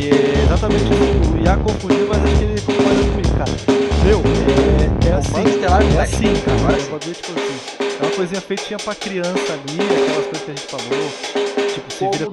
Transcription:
0.02 closed hi-hat
0.12 snare, closed hi-hat
0.24 snare
0.34 detuned saw bass D2, open hi-hat
0.46 kick
0.56 detuned saw bass A1, closed hi-hat
0.68 detuned saw bass A1, snare
0.78 closed hi-hat
0.91 detuned saw bass C2, snare
1.01 snare, closed hi-hat
1.13 kick
1.23 detuned saw bass D1, kick, closed hi-hat
1.46 kick, closed hi-hat
1.68 detuned saw bass D1, closed hi-hat
1.80 closed hi-hat
1.90 snare, closed hi-hat
2.12 detuned saw bass D2, closed hi-hat
2.25 snare
2.35 kick, closed hi-hat
2.57 closed hi-hat
2.68 snare
2.79 snare, closed hi-hat
2.85 snare, closed hi-hat
2.91 detuned saw bass D1, snare, closed hi-hat
2.96 snare, closed hi-hat
3.02 detuned saw bass D1, kick, closed hi-hat
3.24 detuned saw bass D1, kick, closed hi-hat
3.46 detuned saw bass D1, closed hi-hat
3.58 closed hi-hat
3.68 snare, closed hi-hat
3.80 snare
3.91 detuned saw bass D2, open hi-hat
4.02 kick
4.12 detuned saw bass A1, closed hi-hat
4.24 detuned saw bass A1, snare
4.35 closed hi-hat
4.46 detuned saw bass C2, snare
4.57 snare, closed hi-hat
4.69 kick
4.79 detuned saw bass D1, kick, closed hi-hat
5.02 kick, closed hi-hat
5.24 detuned saw bass D1, closed hi-hat
5.35 closed hi-hat
5.45 snare, closed hi-hat
5.68 detuned saw bass D2, closed hi-hat
5.79 snare
5.91 kick, closed hi-hat
6.13 detuned saw bass C2, closed hi-hat
6.24 detuned saw bass G1, snare
6.35 closed hi-hat
6.46 detuned saw bass A1, snare
6.58 closed hi-hat
6.69 snare
6.79 closed hi-hat
7.01 closed hi-hat
7.14 closed hi-hat
7.23 closed hi-hat
7.36 snare
7.46 open hi-hat
7.68 closed hi-hat
7.80 snare
7.90 closed hi-hat
8.02 snare
8.12 closed hi-hat
8.34 closed hi-hat
8.57 closed hi-hat
8.79 closed hi-hat
8.91 closed hi-hat
9.01 closed hi-hat
9.24 closed hi-hat
9.35 snare
9.46 closed hi-hat
9.68 closed hi-hat
9.79 snare
9.90 snare, closed hi-hat
9.96 snare, closed hi-hat
10.01 snare, closed hi-hat
10.07 snare, closed hi-hat
10.13 closed hi-hat
10.34 closed hi-hat
10.57 closed hi-hat
10.68 closed hi-hat
10.78 closed hi-hat
10.91 snare
11.01 open hi-hat
11.23 closed hi-hat
11.35 snare
11.46 closed hi-hat
11.57 snare
11.69 closed hi-hat
11.90 closed hi-hat
12.12 closed hi-hat

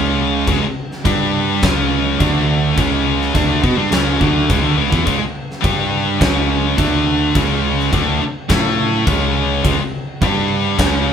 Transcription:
Already playing: picked electric bass C#2, distorted electric guitar C#3 G#3 C#4
0.47 picked electric bass C#2, distorted electric guitar C#3 G#3, kick, crash
0.62 muted picked electric bass stroke, muted overdriven electric guitar stroke, muted distorted electric guitar stroke
0.92 snare
1.05 picked electric bass G2, distorted electric guitar G3 D4 G4, kick, crash
1.62 picked electric bass C#2, distorted electric guitar C#3 G#3 C#4, kick, snare, crash
2.19 picked electric bass D2, distorted electric guitar D3 A3 D4, kick, crash
2.77 picked electric bass C#2, distorted electric guitar C#3 G#3 C#4, kick, crash
3.21 snare
3.34 picked electric bass D2, distorted electric guitar D3 A3 D4, kick, crash
3.61 picked electric bass B2, distorted electric guitar B3 F#4, kick
3.77 picked electric bass G2, distorted electric guitar G3 D4
3.91 picked electric bass C#2, distorted electric guitar C#3 G#3 C#4, snare, crash
4.20 picked electric bass D2, distorted electric guitar D3 A3 D4, kick
4.49 picked electric bass C#2, distorted electric guitar C#3 G#3, kick, crash
4.64 picked electric bass D2, distorted electric guitar D3 A3
4.77 picked electric bass C#2, distorted electric guitar C#3 G#3
4.91 picked electric bass E2, distorted electric guitar E3 B3, kick
5.05 picked electric bass C#2, distorted electric guitar C#3 G#3, kick, crash
5.19 muted distorted electric guitar stroke, muted overdriven electric guitar stroke, muted picked electric bass stroke
5.51 snare
5.61 picked electric bass G2, distorted electric guitar G3 D4 G4, kick, crash
6.19 picked electric bass C#2, distorted electric guitar C#3 G#3 C#4, kick, snare, crash
6.77 picked electric bass D2, distorted electric guitar D3 A3 D4, kick, crash
7.35 picked electric bass C#2, distorted electric guitar C#3 G#3 C#4, kick, crash
7.79 snare
7.92 picked electric bass D2, distorted electric guitar D3 A3 D4, kick, crash
8.21 muted distorted electric guitar stroke, muted overdriven electric guitar stroke, muted picked electric bass stroke
8.49 picked electric bass A2, distorted electric guitar A3 E4 A4, kick, snare, crash
9.07 picked electric bass C#2, distorted electric guitar C#3 G#3 C#4, kick, crash
9.63 picked electric bass C#2, distorted electric guitar C#3 G#3, kick, crash
9.79 muted distorted electric guitar stroke, muted picked electric bass stroke, muted overdriven electric guitar stroke
10.22 picked electric bass G2, distorted electric guitar G3 D4 G4, kick, crash
10.79 picked electric bass C#2, distorted electric guitar C#3 G#3 C#4, kick, snare, crash

